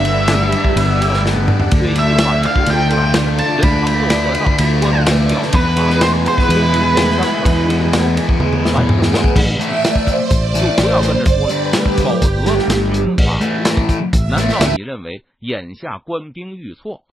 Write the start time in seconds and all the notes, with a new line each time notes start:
Already playing: G1 G2 D4 G4 D5 E5 B5
0.05 B3, ride
0.28 D4, snare, ride
0.52 G3, ride
0.65 kick
0.76 G1 B3, ride
1.01 G4, ride
1.13 snare
1.24 B3, snare
1.36 high tom
1.48 D4, mid tom
1.60 floor tom
1.71 D2 D3 F4 A4 D5, kick, ride
1.96 A3 E5, ride
2.18 D4, snare, ride
2.43 D3 F5, ride
2.56 kick
2.66 D2 A3 G5, ride
2.91 F4, ride
3.14 A3, snare, ride
3.38 D4 A5, ride
3.63 D2 D3 B4 B5, kick, ride
3.86 A3, ride
4.10 D4, snare, ride
4.35 D3, ride
4.47 kick
4.58 D2 A3, ride
4.82 F4, ride
5.06 A3, snare, ride
5.29 D4, ride
5.42 snare
5.53 E2 B3 E4 G#4 B4, kick, ride
5.77 G#3, ride
5.90 snare
6.01 B3 C5, snare, ride
6.26 E3 B4, ride
6.38 kick, snare
6.49 E2 G#3, ride
6.73 E4, ride
6.97 G#3, snare, ride
7.10 snare
7.21 B3, snare, ride
7.45 E2, kick, ride
7.68 G#3, ride
7.93 B3, snare, ride
8.15 E3, ride
8.29 kick
8.39 E2 G#3, high tom
8.53 high tom
8.63 E4, snare
8.77 mid tom
8.87 G#3, mid tom
9.02 snare
9.12 B3, snare
9.24 kick
9.36 A1, kick, crash
9.59 A2 E3 A3, closed hi-hat
9.84 A2 E3 A3, snare, closed hi-hat
9.96 kick
10.07 kick, closed hi-hat
10.30 A1 D5, kick, closed hi-hat
10.54 A2 E3 A3, closed hi-hat
10.78 A1 A2 E3 A3 C5, snare, closed hi-hat
11.03 snare, closed hi-hat
11.26 G1, kick, closed hi-hat
11.49 G2 D3 G3, closed hi-hat
11.73 G2 D3 G3 G4, snare, closed hi-hat
11.86 kick
11.97 kick, closed hi-hat
12.22 G1 G4, kick, closed hi-hat
12.46 G2 D3 G3, snare, closed hi-hat
12.59 snare
12.68 G1 G2 D3 G3, snare, closed hi-hat
12.94 closed hi-hat
13.18 A1, kick, crash
13.40 A2 E3 A3, closed hi-hat
13.65 A2 E3 A3, snare, closed hi-hat
13.77 kick
13.89 kick, closed hi-hat
14.13 A1, kick, closed hi-hat
14.36 A2 E3 A3, snare, closed hi-hat
14.49 snare
14.60 D2 A2 E3 A3, snare, closed hi-hat